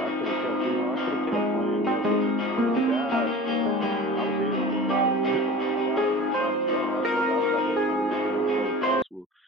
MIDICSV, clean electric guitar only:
0, 0, Header, 1, 2, 480
1, 0, Start_track
1, 0, Key_signature, -4, "major"
1, 0, Tempo, 715137
1, 162, Time_signature, 4, 2, 24, 8
1, 6056, End_track
2, 0, Start_track
2, 0, Title_t, "Clean electric guitar"
2, 0, Program_c, 0, 27
2, 35, Note_on_c, 0, 63, 58
2, 46, Note_on_c, 0, 60, 51
2, 55, Note_on_c, 0, 53, 47
2, 158, Note_off_c, 0, 63, 0
2, 159, Note_off_c, 0, 53, 0
2, 159, Note_on_c, 0, 44, 84
2, 161, Note_off_c, 0, 60, 0
2, 167, Note_on_c, 0, 53, 79
2, 169, Note_on_c, 0, 60, 89
2, 174, Note_on_c, 0, 63, 100
2, 393, Note_off_c, 0, 44, 0
2, 399, Note_off_c, 0, 53, 0
2, 401, Note_on_c, 0, 44, 63
2, 405, Note_off_c, 0, 60, 0
2, 407, Note_on_c, 0, 53, 66
2, 408, Note_off_c, 0, 63, 0
2, 413, Note_on_c, 0, 60, 73
2, 422, Note_on_c, 0, 63, 71
2, 634, Note_off_c, 0, 44, 0
2, 642, Note_off_c, 0, 53, 0
2, 642, Note_on_c, 0, 44, 74
2, 643, Note_off_c, 0, 60, 0
2, 650, Note_off_c, 0, 63, 0
2, 650, Note_on_c, 0, 53, 81
2, 651, Note_on_c, 0, 60, 84
2, 658, Note_on_c, 0, 63, 90
2, 869, Note_off_c, 0, 44, 0
2, 876, Note_off_c, 0, 53, 0
2, 877, Note_on_c, 0, 44, 59
2, 884, Note_off_c, 0, 60, 0
2, 884, Note_on_c, 0, 53, 59
2, 890, Note_off_c, 0, 63, 0
2, 892, Note_on_c, 0, 60, 63
2, 897, Note_on_c, 0, 63, 59
2, 1230, Note_off_c, 0, 63, 0
2, 1238, Note_on_c, 0, 63, 46
2, 1239, Note_off_c, 0, 44, 0
2, 1243, Note_off_c, 0, 53, 0
2, 1244, Note_off_c, 0, 60, 0
2, 1252, Note_on_c, 0, 60, 44
2, 1261, Note_on_c, 0, 53, 43
2, 1353, Note_on_c, 0, 44, 62
2, 1355, Note_off_c, 0, 53, 0
2, 1359, Note_off_c, 0, 60, 0
2, 1360, Note_off_c, 0, 63, 0
2, 1363, Note_on_c, 0, 53, 60
2, 1367, Note_on_c, 0, 60, 64
2, 1372, Note_on_c, 0, 63, 65
2, 1469, Note_off_c, 0, 63, 0
2, 1477, Note_off_c, 0, 44, 0
2, 1477, Note_on_c, 0, 63, 46
2, 1480, Note_off_c, 0, 60, 0
2, 1482, Note_off_c, 0, 53, 0
2, 1488, Note_on_c, 0, 60, 39
2, 1498, Note_on_c, 0, 53, 35
2, 1596, Note_off_c, 0, 53, 0
2, 1599, Note_off_c, 0, 63, 0
2, 1599, Note_on_c, 0, 44, 79
2, 1602, Note_off_c, 0, 60, 0
2, 1604, Note_on_c, 0, 53, 76
2, 1610, Note_on_c, 0, 60, 74
2, 1614, Note_on_c, 0, 63, 78
2, 1829, Note_off_c, 0, 53, 0
2, 1832, Note_on_c, 0, 51, 54
2, 1838, Note_off_c, 0, 60, 0
2, 1840, Note_off_c, 0, 44, 0
2, 1841, Note_on_c, 0, 58, 57
2, 1843, Note_off_c, 0, 63, 0
2, 1846, Note_on_c, 0, 61, 66
2, 1854, Note_on_c, 0, 67, 66
2, 1951, Note_off_c, 0, 67, 0
2, 1957, Note_off_c, 0, 51, 0
2, 1959, Note_on_c, 0, 67, 44
2, 1961, Note_off_c, 0, 58, 0
2, 1962, Note_off_c, 0, 61, 0
2, 1970, Note_on_c, 0, 61, 44
2, 1981, Note_on_c, 0, 58, 39
2, 2072, Note_off_c, 0, 58, 0
2, 2073, Note_on_c, 0, 51, 72
2, 2077, Note_off_c, 0, 61, 0
2, 2080, Note_off_c, 0, 67, 0
2, 2080, Note_on_c, 0, 58, 76
2, 2085, Note_on_c, 0, 61, 80
2, 2089, Note_on_c, 0, 67, 87
2, 2187, Note_off_c, 0, 67, 0
2, 2195, Note_on_c, 0, 67, 51
2, 2197, Note_off_c, 0, 51, 0
2, 2199, Note_off_c, 0, 61, 0
2, 2201, Note_off_c, 0, 58, 0
2, 2207, Note_on_c, 0, 61, 46
2, 2214, Note_on_c, 0, 58, 43
2, 2316, Note_on_c, 0, 51, 55
2, 2317, Note_off_c, 0, 58, 0
2, 2318, Note_off_c, 0, 67, 0
2, 2324, Note_off_c, 0, 61, 0
2, 2325, Note_on_c, 0, 58, 59
2, 2332, Note_on_c, 0, 61, 62
2, 2336, Note_on_c, 0, 67, 61
2, 2546, Note_off_c, 0, 51, 0
2, 2551, Note_off_c, 0, 58, 0
2, 2554, Note_on_c, 0, 51, 70
2, 2555, Note_off_c, 0, 61, 0
2, 2559, Note_off_c, 0, 67, 0
2, 2559, Note_on_c, 0, 58, 67
2, 2563, Note_on_c, 0, 61, 79
2, 2567, Note_on_c, 0, 67, 73
2, 2782, Note_off_c, 0, 51, 0
2, 2790, Note_on_c, 0, 51, 51
2, 2791, Note_off_c, 0, 58, 0
2, 2799, Note_off_c, 0, 61, 0
2, 2799, Note_on_c, 0, 58, 55
2, 2804, Note_off_c, 0, 67, 0
2, 2807, Note_on_c, 0, 61, 63
2, 2813, Note_on_c, 0, 67, 63
2, 3032, Note_on_c, 0, 44, 63
2, 3033, Note_off_c, 0, 51, 0
2, 3036, Note_on_c, 0, 55, 70
2, 3039, Note_off_c, 0, 58, 0
2, 3041, Note_on_c, 0, 60, 70
2, 3044, Note_off_c, 0, 61, 0
2, 3047, Note_off_c, 0, 67, 0
2, 3047, Note_on_c, 0, 63, 77
2, 3142, Note_off_c, 0, 63, 0
2, 3150, Note_on_c, 0, 63, 55
2, 3154, Note_off_c, 0, 60, 0
2, 3156, Note_off_c, 0, 44, 0
2, 3159, Note_off_c, 0, 55, 0
2, 3162, Note_on_c, 0, 60, 49
2, 3170, Note_on_c, 0, 55, 48
2, 3271, Note_on_c, 0, 44, 65
2, 3274, Note_off_c, 0, 55, 0
2, 3276, Note_off_c, 0, 63, 0
2, 3277, Note_off_c, 0, 60, 0
2, 3282, Note_on_c, 0, 55, 62
2, 3285, Note_on_c, 0, 60, 65
2, 3293, Note_on_c, 0, 63, 64
2, 3504, Note_off_c, 0, 44, 0
2, 3511, Note_off_c, 0, 55, 0
2, 3512, Note_on_c, 0, 44, 77
2, 3514, Note_off_c, 0, 60, 0
2, 3518, Note_off_c, 0, 63, 0
2, 3519, Note_on_c, 0, 55, 83
2, 3522, Note_on_c, 0, 60, 90
2, 3526, Note_on_c, 0, 63, 90
2, 3743, Note_off_c, 0, 44, 0
2, 3751, Note_off_c, 0, 55, 0
2, 3751, Note_on_c, 0, 44, 61
2, 3759, Note_off_c, 0, 60, 0
2, 3759, Note_on_c, 0, 55, 62
2, 3764, Note_off_c, 0, 63, 0
2, 3767, Note_on_c, 0, 60, 65
2, 3772, Note_on_c, 0, 63, 70
2, 3866, Note_off_c, 0, 63, 0
2, 3874, Note_on_c, 0, 63, 53
2, 3876, Note_off_c, 0, 44, 0
2, 3877, Note_off_c, 0, 60, 0
2, 3880, Note_off_c, 0, 55, 0
2, 3885, Note_on_c, 0, 60, 50
2, 3895, Note_on_c, 0, 55, 42
2, 3995, Note_on_c, 0, 44, 73
2, 3997, Note_off_c, 0, 60, 0
2, 3998, Note_off_c, 0, 55, 0
2, 3998, Note_off_c, 0, 63, 0
2, 4001, Note_on_c, 0, 53, 72
2, 4005, Note_on_c, 0, 60, 79
2, 4007, Note_on_c, 0, 63, 89
2, 4224, Note_off_c, 0, 44, 0
2, 4232, Note_off_c, 0, 53, 0
2, 4232, Note_on_c, 0, 44, 56
2, 4238, Note_off_c, 0, 60, 0
2, 4241, Note_on_c, 0, 53, 57
2, 4244, Note_off_c, 0, 63, 0
2, 4246, Note_on_c, 0, 60, 55
2, 4254, Note_on_c, 0, 63, 64
2, 4467, Note_off_c, 0, 44, 0
2, 4473, Note_off_c, 0, 53, 0
2, 4475, Note_on_c, 0, 44, 71
2, 4478, Note_off_c, 0, 60, 0
2, 4482, Note_on_c, 0, 53, 75
2, 4483, Note_off_c, 0, 63, 0
2, 4486, Note_on_c, 0, 60, 72
2, 4491, Note_on_c, 0, 63, 84
2, 4707, Note_off_c, 0, 44, 0
2, 4714, Note_off_c, 0, 53, 0
2, 4715, Note_on_c, 0, 44, 58
2, 4722, Note_off_c, 0, 60, 0
2, 4722, Note_on_c, 0, 53, 55
2, 4726, Note_off_c, 0, 63, 0
2, 4730, Note_on_c, 0, 60, 59
2, 4737, Note_on_c, 0, 63, 57
2, 4829, Note_off_c, 0, 63, 0
2, 4837, Note_on_c, 0, 63, 50
2, 4838, Note_off_c, 0, 44, 0
2, 4841, Note_off_c, 0, 60, 0
2, 4842, Note_off_c, 0, 53, 0
2, 4849, Note_on_c, 0, 60, 47
2, 4856, Note_on_c, 0, 53, 40
2, 4955, Note_on_c, 0, 44, 56
2, 4957, Note_off_c, 0, 53, 0
2, 4959, Note_off_c, 0, 63, 0
2, 4963, Note_off_c, 0, 60, 0
2, 4965, Note_on_c, 0, 53, 57
2, 4971, Note_on_c, 0, 60, 61
2, 4977, Note_on_c, 0, 63, 62
2, 5072, Note_off_c, 0, 63, 0
2, 5078, Note_off_c, 0, 44, 0
2, 5080, Note_on_c, 0, 63, 49
2, 5082, Note_off_c, 0, 60, 0
2, 5083, Note_off_c, 0, 53, 0
2, 5091, Note_on_c, 0, 60, 50
2, 5100, Note_on_c, 0, 53, 44
2, 5437, Note_off_c, 0, 53, 0
2, 5438, Note_on_c, 0, 44, 78
2, 5441, Note_off_c, 0, 60, 0
2, 5441, Note_off_c, 0, 63, 0
2, 5445, Note_on_c, 0, 53, 73
2, 5449, Note_on_c, 0, 60, 74
2, 5452, Note_on_c, 0, 63, 73
2, 5669, Note_off_c, 0, 44, 0
2, 5677, Note_on_c, 0, 44, 55
2, 5679, Note_off_c, 0, 53, 0
2, 5684, Note_off_c, 0, 60, 0
2, 5687, Note_off_c, 0, 63, 0
2, 5687, Note_on_c, 0, 53, 54
2, 5692, Note_on_c, 0, 60, 59
2, 5697, Note_on_c, 0, 63, 65
2, 5785, Note_off_c, 0, 63, 0
2, 5793, Note_on_c, 0, 63, 50
2, 5796, Note_off_c, 0, 60, 0
2, 5799, Note_off_c, 0, 44, 0
2, 5804, Note_off_c, 0, 53, 0
2, 5804, Note_on_c, 0, 60, 45
2, 5812, Note_on_c, 0, 53, 39
2, 5915, Note_on_c, 0, 49, 74
2, 5917, Note_off_c, 0, 53, 0
2, 5918, Note_off_c, 0, 60, 0
2, 5918, Note_off_c, 0, 63, 0
2, 5920, Note_on_c, 0, 56, 75
2, 5926, Note_on_c, 0, 60, 88
2, 5930, Note_on_c, 0, 65, 81
2, 6056, Note_off_c, 0, 49, 0
2, 6056, Note_off_c, 0, 56, 0
2, 6056, Note_off_c, 0, 60, 0
2, 6056, Note_off_c, 0, 65, 0
2, 6056, End_track
0, 0, End_of_file